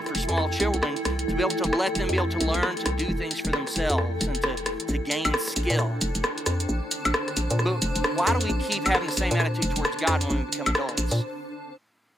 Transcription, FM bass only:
0.15 0.27 F1 medium
0.29 0.58 F2 medium
0.60 0.72 C2 loud
0.74 0.81 C2 medium
1.05 1.25 C2 medium
1.28 1.39 F1 loud
1.64 1.72 F1 loud
1.96 2.07 F1 medium
2.09 2.38 F2 medium
2.41 2.52 C2 loud
2.55 2.62 C2 medium
2.86 3.05 C2 medium
3.08 3.20 F1 loud
3.45 3.52 F1 loud
3.76 3.87 F1 medium
3.90 4.19 F2 medium
4.21 4.76 F1 loud
4.89 5.00 A#1 loud
5.25 5.32 A#1 loud
5.56 5.68 A#1 medium
5.70 5.99 A#2 medium
6.02 6.13 F1 loud
6.15 6.23 F1 medium
6.47 6.66 F2 medium
6.69 6.81 A#1 loud
7.05 7.13 A#1 medium
7.37 7.48 A#1 medium
7.51 7.80 A#2 loud
7.82 7.93 F1 loud
7.96 8.03 F1 medium
8.27 8.47 F2 medium
8.49 8.61 A#1 loud
8.86 8.93 A#1 loud
9.17 9.29 A#1 medium
9.31 9.60 A#2 medium
9.62 9.74 F1 loud
9.76 9.83 F1 medium
10.08 10.27 F2 medium
10.30 10.42 A#1 loud
10.67 10.74 A#1 medium
10.98 11.09 A#1 medium
11.11 11.20 A#2 medium

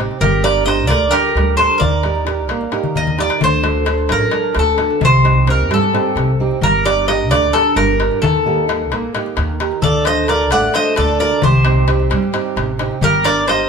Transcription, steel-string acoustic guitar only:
0.00 0.20 C3 medium
0.00 0.16 C4 soft
0.00 0.17 D#4 soft
0.00 0.17 G4 medium
0.22 0.66 G3 medium
0.43 0.65 D4 medium
0.43 0.65 G4 soft
0.43 0.66 A#4 medium
0.66 1.03 D4 soft
0.66 1.03 G4 soft
0.66 1.04 A#4 medium
0.90 1.34 D3 medium
1.12 1.49 D4 soft
1.12 1.49 G4 soft
1.12 1.49 A#4 medium
1.37 1.80 G3 medium
1.59 1.77 D4 soft
1.59 1.77 G4 soft
1.59 1.77 A#4 medium
1.82 2.26 D#3 medium
2.05 2.26 D#4 soft
2.05 2.26 G4 soft
2.05 2.27 A#4 medium
2.27 2.64 D#4 soft
2.27 2.64 G4 soft
2.27 2.64 A#4 medium
2.50 2.95 A#3 medium
2.72 3.09 D#4 soft
2.72 3.10 G4 soft
2.72 3.10 A#4 medium
2.96 3.40 D#3 medium
3.18 3.37 D#4 soft
3.18 3.37 G4 soft
3.18 3.37 A#4 medium
3.41 3.86 D3 medium
3.63 3.86 D4 soft
3.63 3.86 F#4 soft
3.63 3.87 A4 medium
3.87 4.24 D4 soft
3.87 4.24 F#4 soft
3.87 4.25 A4 medium
4.11 4.55 F#3 medium
4.33 4.70 D4 medium
4.33 4.70 F#4 soft
4.33 4.70 A4 medium
4.56 5.01 D3 medium
4.79 4.97 D4 soft
4.79 4.98 F#4 soft
4.79 4.98 A4 medium
5.02 5.47 C3 medium
5.24 5.46 C4 soft
5.24 5.47 D#4 soft
5.24 5.47 G4 medium
5.47 5.84 C4 soft
5.47 5.85 D#4 soft
5.47 5.85 G4 medium
5.71 6.15 G3 medium
5.93 6.30 C4 medium
5.93 6.31 D#4 soft
5.93 6.31 G4 medium
6.16 6.61 C3 medium
6.40 6.58 C4 soft
6.40 6.59 D#4 soft
6.40 6.59 G4 medium
6.63 7.07 G3 medium
6.85 7.08 D4 soft
6.85 7.08 G4 soft
6.85 7.08 A#4 medium
7.09 7.45 D4 soft
7.09 7.45 G4 soft
7.09 7.46 A#4 soft
7.32 7.76 D3 medium
7.54 7.91 D4 medium
7.54 7.91 G4 soft
7.54 7.92 A#4 medium
7.77 8.22 G3 medium
8.00 8.18 D4 soft
8.00 8.18 G4 soft
8.00 8.19 A#4 medium
8.23 8.67 D#3 medium
8.46 8.69 A#3 medium
8.46 8.67 D#4 soft
8.46 8.68 G4 soft
8.69 8.92 A#3 soft
8.69 9.05 D#4 soft
8.69 9.05 G4 soft
8.93 9.15 A#3 medium
9.15 9.52 A#3 medium
9.15 9.51 D#4 soft
9.15 9.52 G4 soft
9.38 9.82 D#3 medium
9.60 9.78 D#4 soft
9.60 9.79 G4 soft
9.60 9.79 A#4 soft
9.83 10.28 D3 medium
10.06 10.28 D4 soft
10.06 10.29 F#4 soft
10.06 10.29 A4 medium
10.29 10.65 D4 soft
10.29 10.66 F#4 soft
10.29 10.66 A4 medium
10.53 10.96 A3 medium
10.75 11.11 D4 soft
10.75 11.11 F#4 soft
10.75 11.12 A4 medium
10.98 11.42 D3 medium
11.20 11.38 D4 soft
11.20 11.38 F#4 soft
11.20 11.39 A4 medium
11.44 11.87 C3 medium
11.65 11.87 C4 soft
11.65 11.87 D#4 soft
11.65 11.88 G4 medium
11.88 12.25 C4 soft
11.88 12.25 D#4 soft
11.88 12.25 G4 medium
12.11 12.55 G3 medium
12.34 12.70 C4 soft
12.34 12.71 D#4 soft
12.34 12.71 G4 medium
12.57 13.01 C3 medium
12.80 12.98 C4 medium
12.80 12.98 D#4 soft
12.80 12.98 G4 medium
13.02 13.47 G3 medium
13.25 13.47 D4 medium
13.25 13.48 G4 soft
13.25 13.48 A#4 medium
13.48 13.69 D4 soft
13.48 13.69 G4 soft
13.48 13.69 A#4 medium

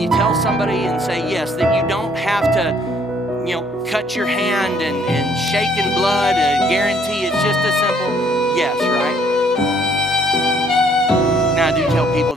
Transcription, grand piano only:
0.00 0.15 A2 medium
0.00 0.15 F3 medium
0.00 0.16 C4 medium
0.00 0.16 F4 medium
0.00 0.15 A4 medium
0.00 0.16 C5 medium
0.00 0.15 A5 loud
0.11 1.59 B1 medium
0.11 0.48 B5 loud
0.29 0.59 D#3 soft
0.47 0.78 B3 soft
0.47 0.85 G5 medium
0.66 0.96 A4 medium
0.84 1.16 D#4 soft
0.84 1.62 F#5 medium
1.03 1.35 B4 soft
1.23 1.55 D#4 medium
1.43 1.63 B4 soft
1.60 2.42 C2 medium
1.60 2.40 E5 medium
1.82 2.15 E3 soft
2.02 2.36 E4 soft
2.24 2.45 G4 soft
2.41 5.02 B1 medium
2.41 3.29 E5 medium
2.66 3.00 F#3 soft
2.87 3.21 B3 soft
3.09 3.43 B4 soft
3.28 3.64 F#4 soft
3.28 4.15 D#5 soft
3.52 3.86 B4 soft
3.73 4.08 F#4 soft
3.94 4.29 B4 soft
4.15 4.52 B3 soft
4.39 4.76 F#3 soft
4.62 4.98 F#2 soft
4.85 5.07 F#3 soft
5.08 7.30 E1 soft
5.08 7.30 E2 soft
5.85 6.56 G3 soft
5.85 6.57 B3 soft
5.85 6.57 B4 soft
6.59 7.29 G3 soft
6.59 7.29 B3 soft
6.59 7.29 B4 soft
7.33 9.53 F#1 soft
7.33 9.53 F#2 soft
8.07 8.76 F#3 soft
8.07 8.76 B3 soft
8.07 8.76 A4 soft
8.80 9.54 F#3 soft
8.80 9.54 B3 soft
8.80 9.54 A4 soft
9.58 11.04 G1 medium
9.58 11.04 G2 medium
10.33 11.05 E3 soft
10.33 11.05 B3 soft
10.33 11.05 G4 soft
11.09 11.86 A0 medium
11.09 11.86 A1 medium
11.09 11.84 F#3 soft
11.09 11.85 C4 soft
11.09 11.85 F#4 soft
11.88 12.31 B0 soft
11.88 12.31 B1 medium

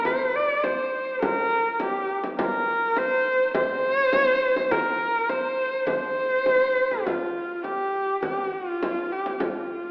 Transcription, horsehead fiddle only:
0.06 0.37 C5 medium
0.36 0.65 D5 loud
0.64 1.22 C5 medium
1.23 1.74 A#4 loud
1.74 1.83 A#4 medium
1.82 2.25 G4 medium
2.40 3.00 A#4 medium
2.98 3.54 C5 medium
3.55 4.73 C5 loud
4.71 5.31 A#4 medium
5.29 5.88 C5 medium
5.89 7.07 C5 loud
7.05 7.65 F4 medium
7.63 8.22 G4 medium
8.24 8.54 G4 medium
8.53 9.14 F4 medium
9.12 9.32 G4 medium
9.32 9.41 G4 medium
9.39 9.91 F4 medium

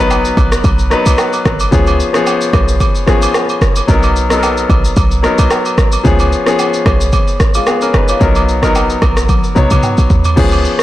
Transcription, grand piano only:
0.00 0.90 F#3 medium
0.00 0.91 B3 medium
0.00 0.92 D#4 medium
0.00 1.74 A#4 medium
0.00 0.76 B4 medium
0.90 1.59 F#3 medium
0.90 1.59 B3 medium
0.90 1.59 D#4 medium
0.90 1.60 B4 medium
1.71 2.06 F3 medium
1.71 2.06 B3 medium
1.71 2.07 C#4 medium
1.71 2.07 G#4 medium
2.13 2.91 F3 medium
2.13 2.92 B3 medium
2.13 2.92 C#4 medium
2.13 2.92 G#4 medium
3.06 3.75 F3 medium
3.06 3.75 B3 medium
3.06 3.76 C#4 medium
3.06 3.76 G#4 loud
3.87 4.22 F#3 medium
3.87 4.22 B3 medium
3.87 4.23 D#4 medium
3.87 4.23 A#4 medium
4.29 5.07 F#3 medium
4.29 5.08 B3 medium
4.29 5.08 D#4 medium
4.29 4.37 A4 medium
4.38 5.12 A#4 medium
5.23 5.91 F#3 medium
5.23 5.92 B3 medium
5.23 5.92 D#4 medium
5.23 5.92 A#4 medium
6.04 6.38 F3 medium
6.04 6.39 B3 medium
6.04 6.39 C#4 medium
6.04 6.40 G#4 medium
6.46 7.24 F3 medium
6.46 7.24 B3 medium
6.46 7.24 C#4 medium
6.46 7.25 G#4 medium
7.55 7.67 G#3 medium
7.55 7.66 F4 medium
7.67 7.81 B3 medium
7.67 7.81 G#4 medium
7.82 7.94 C#4 medium
7.82 7.93 A#4 medium
7.94 8.09 D#4 medium
7.94 8.08 B4 medium
8.09 8.35 F4 medium
8.09 8.35 C#5 medium
8.20 8.54 F#3 medium
8.20 8.55 B3 medium
8.20 8.55 D#4 medium
8.20 8.56 A#4 medium
8.62 9.40 F#3 medium
8.62 9.40 B3 medium
8.62 9.41 D#4 medium
8.62 9.41 A#4 medium
9.55 10.24 F#3 medium
9.55 10.24 B3 medium
9.55 10.24 D#4 medium
9.55 10.25 C#5 medium
10.36 10.83 F3 medium
10.36 10.83 B3 medium
10.36 10.83 C#4 medium
10.36 10.83 G#4 medium

